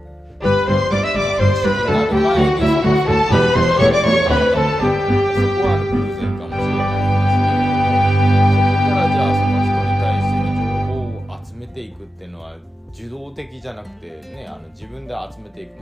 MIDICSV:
0, 0, Header, 1, 8, 480
1, 0, Start_track
1, 0, Key_signature, 1, "major"
1, 0, Tempo, 480769
1, 437, Time_signature, 3, 2, 24, 8
1, 3794, Tempo, 521286
1, 5234, Tempo, 578592
1, 6674, Tempo, 591133
1, 11628, End_track
2, 0, Start_track
2, 0, Title_t, "Violin section"
2, 0, Program_c, 0, 48
2, 442, Note_on_c, 0, 83, 92
2, 664, Note_off_c, 0, 83, 0
2, 680, Note_on_c, 0, 84, 104
2, 915, Note_off_c, 0, 84, 0
2, 922, Note_on_c, 0, 86, 107
2, 1040, Note_off_c, 0, 86, 0
2, 1051, Note_on_c, 0, 88, 101
2, 1162, Note_off_c, 0, 88, 0
2, 1166, Note_on_c, 0, 86, 105
2, 1396, Note_on_c, 0, 84, 99
2, 1397, Note_off_c, 0, 86, 0
2, 1632, Note_off_c, 0, 84, 0
2, 1638, Note_on_c, 0, 83, 111
2, 1877, Note_off_c, 0, 83, 0
2, 1878, Note_on_c, 0, 81, 98
2, 2116, Note_off_c, 0, 81, 0
2, 2122, Note_on_c, 0, 79, 103
2, 2352, Note_off_c, 0, 79, 0
2, 2358, Note_on_c, 0, 78, 106
2, 2592, Note_on_c, 0, 76, 100
2, 2593, Note_off_c, 0, 78, 0
2, 2825, Note_off_c, 0, 76, 0
2, 2833, Note_on_c, 0, 78, 99
2, 3071, Note_off_c, 0, 78, 0
2, 3075, Note_on_c, 0, 81, 122
2, 3307, Note_off_c, 0, 81, 0
2, 3311, Note_on_c, 0, 83, 118
2, 3550, Note_on_c, 0, 84, 122
2, 3551, Note_off_c, 0, 83, 0
2, 3793, Note_off_c, 0, 84, 0
2, 3798, Note_on_c, 0, 85, 127
2, 3842, Note_off_c, 0, 85, 0
2, 3919, Note_on_c, 0, 86, 118
2, 4021, Note_on_c, 0, 85, 113
2, 4025, Note_off_c, 0, 86, 0
2, 4247, Note_off_c, 0, 85, 0
2, 4251, Note_on_c, 0, 83, 99
2, 4483, Note_off_c, 0, 83, 0
2, 4485, Note_on_c, 0, 81, 104
2, 4726, Note_off_c, 0, 81, 0
2, 4734, Note_on_c, 0, 79, 100
2, 5942, Note_off_c, 0, 79, 0
2, 6186, Note_on_c, 0, 79, 85
2, 9691, Note_off_c, 0, 79, 0
2, 11628, End_track
3, 0, Start_track
3, 0, Title_t, "Recorder"
3, 0, Program_c, 1, 74
3, 436, Note_on_c, 1, 71, 85
3, 673, Note_on_c, 1, 72, 85
3, 688, Note_off_c, 1, 71, 0
3, 912, Note_off_c, 1, 72, 0
3, 918, Note_on_c, 1, 74, 94
3, 1041, Note_on_c, 1, 76, 84
3, 1056, Note_off_c, 1, 74, 0
3, 1163, Note_on_c, 1, 74, 94
3, 1178, Note_off_c, 1, 76, 0
3, 1395, Note_on_c, 1, 72, 90
3, 1410, Note_off_c, 1, 74, 0
3, 1642, Note_on_c, 1, 71, 85
3, 1657, Note_off_c, 1, 72, 0
3, 1875, Note_on_c, 1, 69, 91
3, 1890, Note_off_c, 1, 71, 0
3, 2106, Note_off_c, 1, 69, 0
3, 2112, Note_on_c, 1, 67, 91
3, 2353, Note_on_c, 1, 66, 90
3, 2368, Note_off_c, 1, 67, 0
3, 2584, Note_off_c, 1, 66, 0
3, 2590, Note_on_c, 1, 64, 96
3, 2821, Note_off_c, 1, 64, 0
3, 2827, Note_on_c, 1, 66, 101
3, 3068, Note_on_c, 1, 69, 97
3, 3083, Note_off_c, 1, 66, 0
3, 3299, Note_off_c, 1, 69, 0
3, 3305, Note_on_c, 1, 71, 108
3, 3543, Note_on_c, 1, 72, 106
3, 3558, Note_off_c, 1, 71, 0
3, 3787, Note_off_c, 1, 72, 0
3, 3793, Note_on_c, 1, 73, 110
3, 3901, Note_off_c, 1, 73, 0
3, 3907, Note_on_c, 1, 74, 95
3, 4025, Note_off_c, 1, 74, 0
3, 4025, Note_on_c, 1, 74, 96
3, 4064, Note_on_c, 1, 73, 105
3, 4074, Note_off_c, 1, 74, 0
3, 4243, Note_off_c, 1, 73, 0
3, 4249, Note_on_c, 1, 71, 100
3, 4483, Note_off_c, 1, 71, 0
3, 4492, Note_on_c, 1, 69, 88
3, 4729, Note_off_c, 1, 69, 0
3, 4734, Note_on_c, 1, 67, 86
3, 5919, Note_off_c, 1, 67, 0
3, 6189, Note_on_c, 1, 79, 86
3, 9692, Note_off_c, 1, 79, 0
3, 11628, End_track
4, 0, Start_track
4, 0, Title_t, "Violin section"
4, 0, Program_c, 2, 48
4, 437, Note_on_c, 2, 71, 85
4, 662, Note_off_c, 2, 71, 0
4, 682, Note_on_c, 2, 72, 83
4, 761, Note_off_c, 2, 72, 0
4, 918, Note_on_c, 2, 74, 96
4, 1036, Note_off_c, 2, 74, 0
4, 1041, Note_on_c, 2, 76, 73
4, 1157, Note_off_c, 2, 76, 0
4, 1157, Note_on_c, 2, 74, 89
4, 1398, Note_off_c, 2, 74, 0
4, 1399, Note_on_c, 2, 72, 87
4, 1634, Note_off_c, 2, 72, 0
4, 1646, Note_on_c, 2, 71, 80
4, 1880, Note_on_c, 2, 69, 87
4, 1881, Note_off_c, 2, 71, 0
4, 2118, Note_off_c, 2, 69, 0
4, 2124, Note_on_c, 2, 67, 93
4, 2354, Note_off_c, 2, 67, 0
4, 2354, Note_on_c, 2, 66, 93
4, 2592, Note_off_c, 2, 66, 0
4, 2595, Note_on_c, 2, 64, 93
4, 2827, Note_off_c, 2, 64, 0
4, 2837, Note_on_c, 2, 66, 99
4, 3068, Note_off_c, 2, 66, 0
4, 3077, Note_on_c, 2, 69, 90
4, 3305, Note_on_c, 2, 71, 100
4, 3308, Note_off_c, 2, 69, 0
4, 3542, Note_on_c, 2, 72, 107
4, 3543, Note_off_c, 2, 71, 0
4, 3782, Note_on_c, 2, 73, 111
4, 3789, Note_off_c, 2, 72, 0
4, 3899, Note_off_c, 2, 73, 0
4, 3900, Note_on_c, 2, 74, 92
4, 4015, Note_off_c, 2, 74, 0
4, 4018, Note_on_c, 2, 73, 111
4, 4246, Note_off_c, 2, 73, 0
4, 4249, Note_on_c, 2, 71, 93
4, 4482, Note_off_c, 2, 71, 0
4, 4491, Note_on_c, 2, 69, 84
4, 4733, Note_off_c, 2, 69, 0
4, 4739, Note_on_c, 2, 67, 85
4, 5944, Note_off_c, 2, 67, 0
4, 6185, Note_on_c, 2, 67, 86
4, 9690, Note_off_c, 2, 67, 0
4, 11628, End_track
5, 0, Start_track
5, 0, Title_t, "Viola section"
5, 0, Program_c, 3, 48
5, 439, Note_on_c, 3, 55, 65
5, 519, Note_off_c, 3, 55, 0
5, 678, Note_on_c, 3, 55, 60
5, 757, Note_off_c, 3, 55, 0
5, 917, Note_on_c, 3, 55, 67
5, 997, Note_off_c, 3, 55, 0
5, 1155, Note_on_c, 3, 55, 63
5, 1235, Note_off_c, 3, 55, 0
5, 1398, Note_on_c, 3, 55, 66
5, 1477, Note_off_c, 3, 55, 0
5, 1640, Note_on_c, 3, 55, 67
5, 1720, Note_off_c, 3, 55, 0
5, 1881, Note_on_c, 3, 54, 69
5, 1961, Note_off_c, 3, 54, 0
5, 2116, Note_on_c, 3, 54, 59
5, 2196, Note_off_c, 3, 54, 0
5, 2358, Note_on_c, 3, 54, 81
5, 2438, Note_off_c, 3, 54, 0
5, 2600, Note_on_c, 3, 54, 67
5, 2680, Note_off_c, 3, 54, 0
5, 2831, Note_on_c, 3, 54, 81
5, 2911, Note_off_c, 3, 54, 0
5, 3071, Note_on_c, 3, 54, 80
5, 3151, Note_off_c, 3, 54, 0
5, 3311, Note_on_c, 3, 55, 83
5, 3390, Note_off_c, 3, 55, 0
5, 3552, Note_on_c, 3, 55, 73
5, 3632, Note_off_c, 3, 55, 0
5, 3796, Note_on_c, 3, 57, 83
5, 3869, Note_off_c, 3, 57, 0
5, 4021, Note_on_c, 3, 57, 72
5, 4095, Note_off_c, 3, 57, 0
5, 4253, Note_on_c, 3, 60, 76
5, 4327, Note_off_c, 3, 60, 0
5, 4491, Note_on_c, 3, 60, 68
5, 4565, Note_off_c, 3, 60, 0
5, 4735, Note_on_c, 3, 59, 71
5, 4808, Note_off_c, 3, 59, 0
5, 4985, Note_on_c, 3, 59, 57
5, 5059, Note_off_c, 3, 59, 0
5, 5233, Note_on_c, 3, 59, 63
5, 5300, Note_off_c, 3, 59, 0
5, 5467, Note_on_c, 3, 59, 60
5, 5533, Note_off_c, 3, 59, 0
5, 5701, Note_on_c, 3, 59, 61
5, 5768, Note_off_c, 3, 59, 0
5, 5944, Note_on_c, 3, 59, 62
5, 6010, Note_off_c, 3, 59, 0
5, 6187, Note_on_c, 3, 59, 77
5, 9691, Note_off_c, 3, 59, 0
5, 11628, End_track
6, 0, Start_track
6, 0, Title_t, "Cello section"
6, 0, Program_c, 4, 48
6, 439, Note_on_c, 4, 43, 75
6, 519, Note_off_c, 4, 43, 0
6, 685, Note_on_c, 4, 43, 81
6, 764, Note_off_c, 4, 43, 0
6, 921, Note_on_c, 4, 43, 72
6, 1001, Note_off_c, 4, 43, 0
6, 1162, Note_on_c, 4, 43, 72
6, 1241, Note_off_c, 4, 43, 0
6, 1402, Note_on_c, 4, 43, 74
6, 1482, Note_off_c, 4, 43, 0
6, 1639, Note_on_c, 4, 43, 76
6, 1719, Note_off_c, 4, 43, 0
6, 1875, Note_on_c, 4, 38, 83
6, 1955, Note_off_c, 4, 38, 0
6, 2114, Note_on_c, 4, 38, 83
6, 2194, Note_off_c, 4, 38, 0
6, 2354, Note_on_c, 4, 38, 85
6, 2434, Note_off_c, 4, 38, 0
6, 2593, Note_on_c, 4, 38, 76
6, 2673, Note_off_c, 4, 38, 0
6, 2830, Note_on_c, 4, 38, 87
6, 2910, Note_off_c, 4, 38, 0
6, 3069, Note_on_c, 4, 38, 80
6, 3149, Note_off_c, 4, 38, 0
6, 3312, Note_on_c, 4, 40, 95
6, 3392, Note_off_c, 4, 40, 0
6, 3553, Note_on_c, 4, 40, 93
6, 3633, Note_off_c, 4, 40, 0
6, 3795, Note_on_c, 4, 40, 90
6, 3868, Note_off_c, 4, 40, 0
6, 4022, Note_on_c, 4, 40, 84
6, 4096, Note_off_c, 4, 40, 0
6, 4253, Note_on_c, 4, 38, 82
6, 4326, Note_off_c, 4, 38, 0
6, 4488, Note_on_c, 4, 38, 76
6, 4562, Note_off_c, 4, 38, 0
6, 4734, Note_on_c, 4, 43, 78
6, 4807, Note_off_c, 4, 43, 0
6, 4980, Note_on_c, 4, 43, 74
6, 5054, Note_off_c, 4, 43, 0
6, 5233, Note_on_c, 4, 43, 72
6, 5299, Note_off_c, 4, 43, 0
6, 5469, Note_on_c, 4, 43, 69
6, 5535, Note_off_c, 4, 43, 0
6, 5705, Note_on_c, 4, 43, 67
6, 5772, Note_off_c, 4, 43, 0
6, 5951, Note_on_c, 4, 43, 67
6, 6017, Note_off_c, 4, 43, 0
6, 6192, Note_on_c, 4, 43, 82
6, 9693, Note_off_c, 4, 43, 0
6, 11628, End_track
7, 0, Start_track
7, 0, Title_t, "Lute"
7, 0, Program_c, 5, 24
7, 406, Note_on_c, 5, 62, 54
7, 420, Note_on_c, 5, 67, 55
7, 435, Note_on_c, 5, 43, 62
7, 653, Note_off_c, 5, 43, 0
7, 674, Note_on_c, 5, 43, 58
7, 892, Note_off_c, 5, 43, 0
7, 912, Note_on_c, 5, 43, 68
7, 1131, Note_off_c, 5, 43, 0
7, 1154, Note_on_c, 5, 43, 62
7, 1372, Note_off_c, 5, 43, 0
7, 1390, Note_on_c, 5, 43, 61
7, 1610, Note_off_c, 5, 43, 0
7, 1635, Note_on_c, 5, 43, 70
7, 1821, Note_off_c, 5, 62, 0
7, 1829, Note_off_c, 5, 67, 0
7, 1834, Note_on_c, 5, 57, 57
7, 1849, Note_on_c, 5, 62, 62
7, 1852, Note_off_c, 5, 43, 0
7, 1864, Note_on_c, 5, 66, 59
7, 1877, Note_on_c, 5, 38, 64
7, 2092, Note_off_c, 5, 38, 0
7, 2117, Note_on_c, 5, 38, 65
7, 2331, Note_off_c, 5, 38, 0
7, 2355, Note_on_c, 5, 38, 71
7, 2568, Note_off_c, 5, 38, 0
7, 2591, Note_on_c, 5, 38, 69
7, 2806, Note_off_c, 5, 38, 0
7, 2829, Note_on_c, 5, 38, 72
7, 3045, Note_off_c, 5, 38, 0
7, 3065, Note_on_c, 5, 38, 79
7, 3247, Note_off_c, 5, 57, 0
7, 3255, Note_off_c, 5, 62, 0
7, 3262, Note_off_c, 5, 66, 0
7, 3281, Note_on_c, 5, 59, 66
7, 3283, Note_off_c, 5, 38, 0
7, 3300, Note_on_c, 5, 67, 68
7, 3312, Note_on_c, 5, 40, 74
7, 3527, Note_off_c, 5, 40, 0
7, 3553, Note_on_c, 5, 40, 72
7, 3746, Note_off_c, 5, 59, 0
7, 3750, Note_on_c, 5, 57, 70
7, 3753, Note_off_c, 5, 67, 0
7, 3765, Note_on_c, 5, 67, 71
7, 3770, Note_off_c, 5, 40, 0
7, 3793, Note_on_c, 5, 40, 76
7, 3998, Note_off_c, 5, 40, 0
7, 4021, Note_on_c, 5, 40, 76
7, 4210, Note_off_c, 5, 57, 0
7, 4213, Note_on_c, 5, 60, 63
7, 4224, Note_off_c, 5, 67, 0
7, 4224, Note_on_c, 5, 62, 60
7, 4229, Note_off_c, 5, 40, 0
7, 4239, Note_off_c, 5, 62, 0
7, 4243, Note_on_c, 5, 66, 60
7, 4256, Note_on_c, 5, 38, 67
7, 4467, Note_off_c, 5, 38, 0
7, 4489, Note_on_c, 5, 38, 67
7, 4692, Note_off_c, 5, 60, 0
7, 4695, Note_on_c, 5, 59, 56
7, 4704, Note_off_c, 5, 66, 0
7, 4708, Note_off_c, 5, 38, 0
7, 4708, Note_on_c, 5, 62, 53
7, 4722, Note_on_c, 5, 67, 54
7, 4738, Note_on_c, 5, 43, 58
7, 4959, Note_off_c, 5, 43, 0
7, 4988, Note_on_c, 5, 43, 63
7, 5212, Note_off_c, 5, 43, 0
7, 5238, Note_on_c, 5, 43, 65
7, 5444, Note_off_c, 5, 43, 0
7, 5468, Note_on_c, 5, 43, 60
7, 5679, Note_off_c, 5, 43, 0
7, 5707, Note_on_c, 5, 43, 56
7, 5921, Note_off_c, 5, 43, 0
7, 5948, Note_on_c, 5, 43, 62
7, 6136, Note_off_c, 5, 59, 0
7, 6142, Note_off_c, 5, 62, 0
7, 6148, Note_off_c, 5, 67, 0
7, 6165, Note_off_c, 5, 43, 0
7, 6192, Note_on_c, 5, 55, 59
7, 6247, Note_on_c, 5, 59, 64
7, 6308, Note_on_c, 5, 62, 60
7, 6365, Note_on_c, 5, 67, 65
7, 6419, Note_off_c, 5, 67, 0
7, 6422, Note_on_c, 5, 74, 58
7, 9764, Note_off_c, 5, 55, 0
7, 9817, Note_off_c, 5, 59, 0
7, 9877, Note_off_c, 5, 62, 0
7, 9989, Note_off_c, 5, 74, 0
7, 11628, End_track
8, 0, Start_track
8, 0, Title_t, "Double bass section"
8, 0, Program_c, 6, 48
8, 439, Note_on_c, 6, 31, 80
8, 519, Note_off_c, 6, 31, 0
8, 680, Note_on_c, 6, 31, 75
8, 760, Note_off_c, 6, 31, 0
8, 917, Note_on_c, 6, 31, 70
8, 997, Note_off_c, 6, 31, 0
8, 1157, Note_on_c, 6, 31, 73
8, 1237, Note_off_c, 6, 31, 0
8, 1398, Note_on_c, 6, 31, 80
8, 1478, Note_off_c, 6, 31, 0
8, 1635, Note_on_c, 6, 31, 71
8, 1715, Note_off_c, 6, 31, 0
8, 1877, Note_on_c, 6, 38, 85
8, 1957, Note_off_c, 6, 38, 0
8, 2113, Note_on_c, 6, 38, 71
8, 2193, Note_off_c, 6, 38, 0
8, 2351, Note_on_c, 6, 38, 84
8, 2431, Note_off_c, 6, 38, 0
8, 2591, Note_on_c, 6, 38, 85
8, 2671, Note_off_c, 6, 38, 0
8, 2826, Note_on_c, 6, 38, 90
8, 2906, Note_off_c, 6, 38, 0
8, 3069, Note_on_c, 6, 38, 80
8, 3149, Note_off_c, 6, 38, 0
8, 3303, Note_on_c, 6, 28, 99
8, 3383, Note_off_c, 6, 28, 0
8, 3545, Note_on_c, 6, 28, 79
8, 3625, Note_off_c, 6, 28, 0
8, 3792, Note_on_c, 6, 28, 89
8, 3865, Note_off_c, 6, 28, 0
8, 4013, Note_on_c, 6, 28, 81
8, 4087, Note_off_c, 6, 28, 0
8, 4246, Note_on_c, 6, 38, 90
8, 4320, Note_off_c, 6, 38, 0
8, 4481, Note_on_c, 6, 38, 67
8, 4554, Note_off_c, 6, 38, 0
8, 4728, Note_on_c, 6, 31, 78
8, 4802, Note_off_c, 6, 31, 0
8, 4978, Note_on_c, 6, 31, 66
8, 5052, Note_off_c, 6, 31, 0
8, 5232, Note_on_c, 6, 31, 74
8, 5298, Note_off_c, 6, 31, 0
8, 5464, Note_on_c, 6, 31, 70
8, 5530, Note_off_c, 6, 31, 0
8, 5697, Note_on_c, 6, 31, 79
8, 5764, Note_off_c, 6, 31, 0
8, 5939, Note_on_c, 6, 31, 66
8, 6005, Note_off_c, 6, 31, 0
8, 6185, Note_on_c, 6, 31, 87
8, 9690, Note_off_c, 6, 31, 0
8, 11628, End_track
0, 0, End_of_file